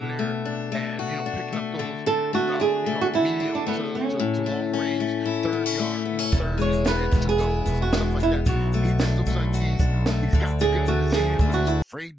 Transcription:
Already playing: steel-string acoustic guitar B2, nylon-string guitar D4
0.19 steel-string acoustic guitar A3
0.45 steel-string acoustic guitar D4
0.72 steel-string acoustic guitar A3
0.99 steel-string acoustic guitar F#4
1.26 steel-string acoustic guitar D4
1.53 steel-string acoustic guitar A3
1.79 steel-string acoustic guitar D3
2.06 steel-string acoustic guitar D3, nylon-string guitar A4
2.33 steel-string acoustic guitar A3, nylon-string guitar F#4
2.60 steel-string acoustic guitar D4, nylon-string guitar G#4
2.86 steel-string acoustic guitar A3
3.01 nylon-string guitar F#4
3.13 nylon-string guitar E4, steel-string acoustic guitar F#4
3.40 steel-string acoustic guitar D4
3.55 nylon-string guitar D4
3.66 steel-string acoustic guitar A3, nylon-string guitar B3
3.95 nylon-string guitar C#4
4.19 steel-string acoustic guitar A2
4.46 steel-string acoustic guitar A3
4.73 steel-string acoustic guitar C#4
5.00 steel-string acoustic guitar A3
5.26 steel-string acoustic guitar E4
5.53 steel-string acoustic guitar B3
5.66 steel-string acoustic guitar C#4
5.79 steel-string acoustic guitar A3
6.05 steel-string acoustic guitar B3
6.19 steel-string acoustic guitar C#4
6.32 fretless electric bass E1, steel-string acoustic guitar E2, nylon-string guitar E4, kick, shaker
6.58 steel-string acoustic guitar G#3, nylon-string guitar C#5, shaker
6.73 shaker
6.85 steel-string acoustic guitar B3, nylon-string guitar B4, snare, shaker
7.11 fretless electric bass E1, steel-string acoustic guitar G#3, kick, snare, shaker
7.29 nylon-string guitar G#4
7.38 steel-string acoustic guitar E4, shaker
7.66 fretless electric bass E1, steel-string acoustic guitar B3, shaker
7.82 nylon-string guitar F#4
7.93 steel-string acoustic guitar G#3, snare, shaker
8.20 steel-string acoustic guitar B3, nylon-string guitar E4, shaker
8.46 fretless electric bass B1, steel-string acoustic guitar B2, nylon-string guitar F#4, kick, shaker
8.72 steel-string acoustic guitar A3, shaker
8.86 shaker
9.00 steel-string acoustic guitar D4, snare, shaker
9.26 fretless electric bass B1, steel-string acoustic guitar A3, shaker
9.53 steel-string acoustic guitar F#4, shaker
9.79 fretless electric bass B1, steel-string acoustic guitar D4, kick, shaker
10.06 steel-string acoustic guitar A3, snare, shaker
10.33 fretless electric bass D2, steel-string acoustic guitar D3, kick, shaker
10.47 shaker
10.60 steel-string acoustic guitar D3, nylon-string guitar G#4, shaker
10.86 steel-string acoustic guitar A3, nylon-string guitar F#4, shaker
11.13 steel-string acoustic guitar D4, nylon-string guitar G#4, snare, shaker
11.39 fretless electric bass D2, steel-string acoustic guitar A3, kick, shaker
11.52 nylon-string guitar F#4, shaker
11.67 nylon-string guitar E4, steel-string acoustic guitar F#4, shaker

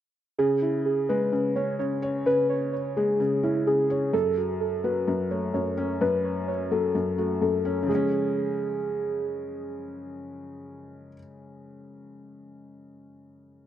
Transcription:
0.38 felt piano C#3, synth keys G#4
0.62 synth keys E4
0.85 synth keys G#4
1.09 felt piano G#3, synth keys B4
1.32 felt piano C#3
1.56 felt piano C#4, synth keys C#5
1.79 felt piano C#3, synth keys C#5
2.02 felt piano C#5
2.26 felt piano C#3, synth keys B4
2.49 synth keys C#5
2.73 synth keys C#5
2.96 felt piano G#3, synth keys G#4
3.20 felt piano C#3
3.43 felt piano C#4, synth keys E4
3.67 felt piano C#3, synth keys G#4
3.90 felt piano C#5
4.13 felt piano F#2, synth keys A4
4.37 synth keys F#4
4.60 synth keys A4
4.84 felt piano F#3, synth keys B4
5.08 felt piano F#2
5.31 felt piano A3, synth keys C#5
5.54 felt piano F#2, synth keys C#5
5.77 felt piano C#4
6.01 felt piano F#2, synth keys B4
6.25 synth keys C#5
6.48 synth keys C#5
6.71 felt piano F#3, synth keys A4
6.95 felt piano F#2
7.18 felt piano A3, synth keys F#4
7.42 felt piano F#2, synth keys A4
7.65 felt piano C#4
7.83 felt piano C#3
7.87 felt piano F3, synth keys G#4
7.91 felt piano G#3
7.95 felt piano C#4

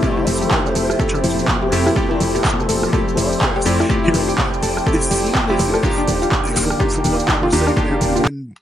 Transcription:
Already playing: ambient pad F3 A4 E5 G5, string machine A4 C5 E5 G5
0.02 synth keys A3 C4 E4 F4 G4, kick, shaker
0.17 synth arpeggio sound E4
0.27 fm bass F1, open hi-hat, shaker
0.41 synth arpeggio sound G4, shaker
0.51 kick, clap, shaker
0.66 shaker
0.75 fm bass F1, synth arpeggio sound A4, open hi-hat, shaker
0.90 cross-stick, shaker
0.99 synth keys A3 C4 E4 F4 G4, synth arpeggio sound A4, kick, shaker
1.15 shaker
1.24 fm bass F1, synth arpeggio sound E4, open hi-hat, shaker
1.39 shaker
1.48 kick, clap, shaker
1.62 synth arpeggio sound G4
1.72 fm bass F2, synth keys A3 C4 E4 F4 G4, open hi-hat, shaker
1.86 synth arpeggio sound E4, cross-stick, shaker
1.96 synth keys A3 C4 E4 F4 G4, string machine D5, kick, shaker
2.11 synth arpeggio sound E4
2.20 fm bass F1, open hi-hat, shaker
2.35 synth arpeggio sound G4, shaker
2.44 kick, clap, shaker
2.60 shaker
2.69 fm bass F1, synth arpeggio sound A4, open hi-hat, shaker
2.83 cross-stick, shaker
2.92 synth keys A3 C4 E4 F4 G4, synth arpeggio sound A4, kick, shaker
3.08 shaker
3.17 fm bass F1, synth arpeggio sound E4, open hi-hat, shaker
3.32 shaker
3.41 kick, clap, shaker
3.56 synth arpeggio sound G4
3.65 fm bass F2, synth keys A3 C4 E4 F4 G4, open hi-hat, shaker
3.80 synth arpeggio sound E4, cross-stick, shaker
3.89 synth keys A3 C4 E4 F4 G4, kick, shaker
4.04 synth arpeggio sound E4
4.14 fm bass F1, open hi-hat, shaker
4.29 synth arpeggio sound G4, shaker
4.38 kick, clap, shaker
4.54 shaker
4.62 fm bass F1, synth arpeggio sound A4, open hi-hat, shaker
4.77 cross-stick, shaker
4.86 synth keys A3 C4 E4 F4 G4, synth arpeggio sound A4, kick, shaker
5.02 shaker
5.11 fm bass F1, synth arpeggio sound G4, open hi-hat, shaker
5.26 shaker
5.35 kick, clap, shaker
5.49 synth keys A3 C4 E4 F4 G4, synth arpeggio sound E4
5.59 fm bass F1, open hi-hat, shaker
5.74 synth arpeggio sound A4, cross-stick, shaker
5.83 ambient pad D#3, synth keys A#3 D4 D#4 F4 G4, string machine A#3 F5, kick, shaker
5.98 synth arpeggio sound D4, ambient pad D5
6.07 fm bass D#1, open hi-hat, shaker
6.22 synth arpeggio sound F4, shaker
6.32 kick, clap, shaker
6.47 shaker
6.56 fm bass D#1, synth arpeggio sound G4, open hi-hat, shaker
6.68 ambient pad F5, cross-stick, shaker
6.79 synth keys A#3 D4 D#4 F4 G4, synth arpeggio sound G4, kick, shaker
6.95 shaker
7.04 fm bass D#1, synth arpeggio sound D4, open hi-hat, shaker
7.19 shaker
7.28 kick, clap, shaker
7.43 synth arpeggio sound F4
7.52 fm bass D#2, synth keys A#3 D4 D#4 F4 G4, open hi-hat, shaker
7.67 synth arpeggio sound D4, cross-stick, shaker
7.76 synth keys A#3 D4 D#4 F4 G4, kick, shaker
7.91 synth arpeggio sound D4
8.01 fm bass D#1, open hi-hat, shaker
8.16 synth arpeggio sound F4, shaker

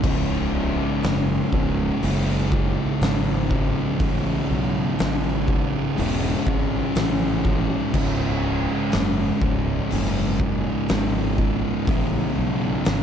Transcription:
0.02 fingered electric bass C#1, distorted electric guitar C#2 G#2 C#3 G#3 E4, kick, crash
1.03 fingered electric bass F#1, snare, open hi-hat
1.53 fingered electric bass C#1, distorted electric guitar C#2 G#2 C#3, kick
2.01 fingered electric bass F#1, distorted electric guitar C#2 G#2 C#3 G#3 E4, open hi-hat
2.52 kick
3.01 fingered electric bass G#1, snare, open hi-hat
3.51 kick
3.99 fingered electric bass A1, distorted electric guitar C#2 G#2 C#3 G#3 E4, kick, open hi-hat
4.51 fingered electric bass B1
4.99 fingered electric bass G#1, snare, open hi-hat
5.48 distorted electric guitar C#2 G#2 C#3, kick
5.96 fingered electric bass E1, distorted electric guitar C#2 G#2 C#3 G#3 E4, open hi-hat
6.47 fingered electric bass G#1, kick
6.95 fingered electric bass A1, snare, open hi-hat
7.45 kick
7.92 fingered electric bass C#1, distorted electric guitar C#2 G#2 C#3 G#3 E4, kick, crash
8.92 fingered electric bass F#1, snare, open hi-hat
9.42 fingered electric bass C#1, distorted electric guitar C#2 G#2 C#3, kick
9.90 fingered electric bass F#1, distorted electric guitar C#2 G#2 C#3 G#3, open hi-hat
9.94 distorted electric guitar E4
10.40 kick
10.88 fingered electric bass G#1, snare, open hi-hat
11.38 kick
11.86 fingered electric bass A1, distorted electric guitar C#2 G#2 C#3 G#3, kick, open hi-hat
11.91 distorted electric guitar E4
12.38 fingered electric bass B1
12.85 fingered electric bass G#1, snare, open hi-hat

